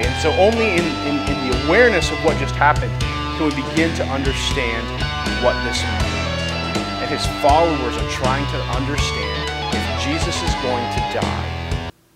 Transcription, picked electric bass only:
0.04 0.75 E1 loud
0.78 1.49 G1 medium
1.53 2.24 D2 loud
2.27 2.98 B1 loud
3.01 3.72 D2 medium
3.77 4.23 E1 medium
4.26 4.97 B1 medium
5.00 5.24 D2 loud
5.27 5.72 B1 medium
5.77 6.00 E1 loud
6.01 6.71 E1 loud
6.76 7.46 G1 medium
7.50 8.20 D2 loud
8.23 8.94 B1 loud
8.99 9.69 D2 loud
9.73 10.44 E1 medium
10.48 11.18 G1 loud
11.22 11.90 E1 loud

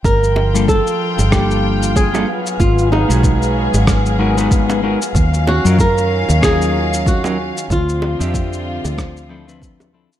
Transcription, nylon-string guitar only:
0.05 0.68 A#4 loud
0.69 1.32 A4 medium
1.33 1.92 G4 medium
1.96 2.62 G#4 medium
2.60 2.92 F4 medium
2.92 3.84 D#4 medium
5.48 5.80 F#4 medium
5.80 6.44 A#4 loud
6.44 7.08 G#4 medium
7.08 7.72 F#4 medium
7.72 8.95 F4 medium

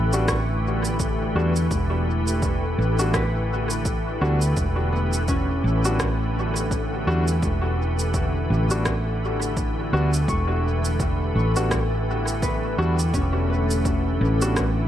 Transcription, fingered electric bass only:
0.00 1.33 A1 loud
1.35 1.68 E2 medium
1.71 2.75 E1 medium
2.79 4.18 A1 medium
4.21 4.53 D2 medium
4.57 5.61 E1 medium
5.64 7.04 A1 loud
7.07 7.39 E2 medium
7.43 8.47 E1 medium
8.50 9.90 A1 medium
9.93 10.25 D2 medium
10.28 11.33 E1 medium
11.36 12.76 A1 medium
12.79 13.11 E2 medium
13.14 14.18 E1 medium
14.21 14.88 A1 loud

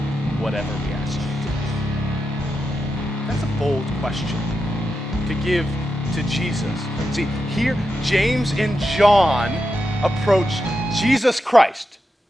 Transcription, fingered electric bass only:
0.24 0.48 A1 medium
0.57 1.24 E1 medium
1.47 2.15 C#1 loud
2.38 3.06 E1 medium
3.29 3.73 G#1 medium
3.89 4.13 B1 medium
4.21 4.89 A1 medium
5.13 5.81 C#2 loud
6.06 6.73 A1 medium
6.97 7.40 C#2 medium
7.57 7.81 A1 medium
7.89 8.57 E1 loud
8.81 9.61 C#1 medium
9.72 10.53 G#1 medium
10.64 11.17 A1 medium

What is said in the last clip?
whatever we ask you to do. That's a bold question to give to Jesus. See, here James and John approach Jesus Christ,